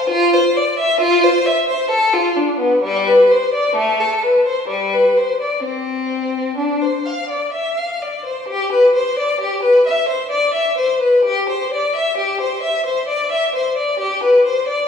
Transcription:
violin
0.09 F4
0.34 C5
0.56 D5
0.79 E5
1.00 F4
1.23 C5
1.46 E5
1.68 C5
1.90 A4
2.13 F4
2.36 D4
2.59 B3
2.82 G3
3.07 B4
3.31 C5
3.54 D5
3.75 A3
4.00 A4
4.23 B4
4.46 C5
4.68 G3
4.93 B4
5.17 C5
5.41 D5
5.63 C4
6.57 D4
6.81 C5
7.06 F5
7.29 D5
7.52 E5
7.77 F5
8.02 D5
8.25 C5
8.48 G4
8.72 B4
8.95 C5
9.18 D5
9.41 G4
9.63 B4
9.86 E5
10.08 C5
10.31 D5
10.54 E5
10.77 C5
11.01 B4
11.24 G4
11.49 C5
11.73 D5
11.96 E5
12.17 G4
12.41 C5
12.63 E5
12.86 C5
13.08 D5
13.31 E5
13.55 C5
13.77 D5
13.99 G4
14.23 B4
14.46 C5
14.68 D5

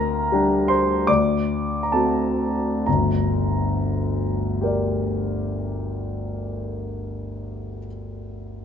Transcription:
grand piano
Already playing: D2 A#4 A#5
0.32 G3 D4 G4
0.68 C5 C6
1.07 D2 D5 D6
1.83 A#5
1.92 A3 C4 F#4 A4 A5
2.86 G1 D2 A#5
4.61 G4 A#4
4.65 D5

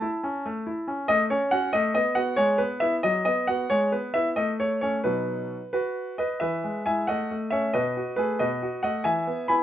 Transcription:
grand piano
Already playing: A5
0.02 E4
0.23 C#4
0.46 A3
0.67 E4
0.88 C#4
1.08 A3 D#5
1.30 C#4 C#5
1.51 C#4 F#4 F#5
1.73 A3 D#5
1.95 B3 D#5
2.15 B3 F#4 F#5
2.36 G#3 C#5
2.58 B3 B4
2.80 B3 E4 E5
3.03 F#3 D#5
3.25 B3 D#5
3.47 B3 F#4 F#5
3.70 G#3 C#5
3.92 B3 B4
4.14 B3 E4 E5
4.36 A3 D#5
4.60 A3 C#5
4.81 A3 C#4 C#5
5.04 B2 F#3 D#4 B4
5.73 F#4 B4
6.18 B4 D#5
6.40 E3 B4 E5
6.64 G#3
6.86 G#3 E4 E5 G#5
7.07 A3 D#5 F#5
7.31 A3
7.51 A3 C#4 C#5 E5
7.73 B2 B4 D#5
7.97 F#4
8.16 A3 G#4 B4
8.39 B2 B4 D#5
8.63 F#4
8.83 A3 D#5 F#5
9.04 E3 E5 G#5
9.27 B3
9.48 B3 E4 G#5 B5

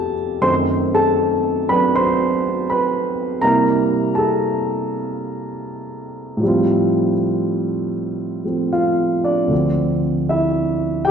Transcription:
grand piano
Already playing: F2 C3 A3 D#4 F4 G4 A4 F5 G5 A5
0.41 F#2 D#3 A3 C4 C5 C6
0.94 A4 A5
1.68 F#3 C4 D4 B4 B5
1.95 C5 C6
2.70 B4 B5
3.41 C3 G3 A#3 E4 A#4 A#5
4.15 A4 A5
6.37 A2 F3
6.43 G3 C4
6.48 F4
8.44 F3 A3 C4
8.73 F4 F5
9.24 D4 D5
9.47 D2 D3 F3
9.52 C4
10.29 E4 E5
11.05 G4 G5

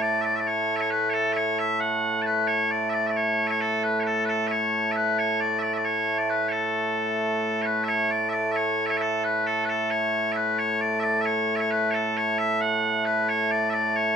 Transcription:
bagpipes
Already playing: A2 A3
0.02 D5
0.21 D5 E5
0.36 E5
0.40 D5
0.47 C#5
0.76 E5
0.81 C#5
0.91 B4
1.10 A4 C#5
1.33 C#5 E5
1.59 E5
1.80 F#5
2.22 A5
2.26 B4
2.47 C#5
2.71 D5
2.90 D5 E5
3.07 D5 E5
3.16 C#5
3.47 C#5 E5
3.61 A4
3.83 B4
4.00 B4 C#5
4.07 A4
4.25 B4
4.29 A4
4.47 C#5 E5
4.92 E5
4.96 B4
5.19 C#5
5.40 D5
5.59 D5 E5
5.73 E5
5.77 D5
5.85 C#5
6.18 D5
6.30 B4
6.49 A4 C#5
7.62 B4 C#5
7.84 E5
7.88 C#5
8.10 D5
8.29 D5 E5
8.52 E5
8.56 C#5
8.86 E5
8.90 C#5
8.97 E5
9.01 A4
9.24 B4
9.46 A4
9.65 B4
9.69 A4
9.91 C#5
10.32 E5
10.36 B4
10.59 C#5
10.81 D5
11.00 D5 E5
11.21 E5
11.25 C#5
11.56 E5
11.60 C#5
11.71 B4
11.91 A4 C#5
12.17 C#5
12.38 E5
12.61 F#5
13.05 B4
13.29 C#5
13.51 D5
13.70 D5 E5
13.96 C#5

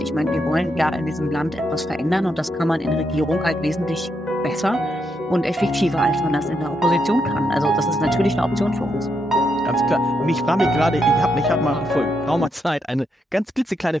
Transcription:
grand piano
Already playing: F2 G#3 C#4 G#4 B4 C#5
0.24 E2 C#5
0.75 F#3
1.20 F#4 A#4
1.59 F#4 A#4 E5
2.05 E3
2.47 F#4 A#4
2.85 D#2 D#5
3.31 F#3 C#5
3.81 F#4 B4
4.27 F#4 B4
4.74 D#3 F#5
5.19 F#4 B4
5.57 C#2 F5
5.98 F3 G#5
6.44 C#4 G#4
6.82 C#4 G#4 A#5
7.26 G#2
7.65 C#4 G#4 G#5
8.03 B1 F5
8.52 G#3
8.93 C#4 G#4
9.31 C#4 A#5
9.36 G#4
9.74 B2 G#5
10.20 C#4 G#4
10.60 A#1 F#5
11.02 A#3 G#5
11.44 C#4 D#5
11.48 F#4
11.90 C#4 C#5
11.94 F#4
12.40 A#2

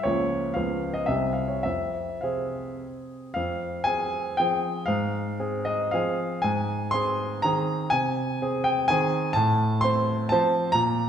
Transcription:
grand piano
0.03 C#2 F3 A#3 F4 C#5
0.54 C#2 F3 B3 F4 F5
0.94 D#5
1.06 C2 C3 C4 G4 E5
1.33 F5
1.48 C#5
1.63 F2 E5
2.21 C3 C4 G#4 F5
3.34 F2 F5
3.84 C4 G#4 G#5
4.37 F3 C4 G#4 G5
4.86 G#2 F5
5.40 C4 G#4
5.65 D#5
5.91 F3 C4 G#4 F5
6.42 G#2 G#5
6.91 C4 G#4 C6
7.42 D#3 C4 G#4 A#5
7.90 C3 G#5
8.42 C4 G#4
8.64 G5
8.88 D#3 C4 G#4 G#5
9.33 A2 A5
9.81 C4 C5 C6
10.29 F3 C4 C5 A5
10.72 A#2 A#5

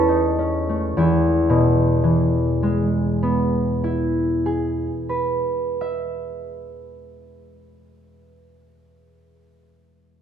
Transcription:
harp
Already playing: E2 A3 C#4 E4 A4 B4 C#5 E5
0.08 D#4
0.39 C#4
0.69 A3
0.97 E2 E4
1.49 B2
2.03 E3
2.63 G#3
3.23 B3
3.84 E4
4.46 G#4
5.09 B4
5.81 E5

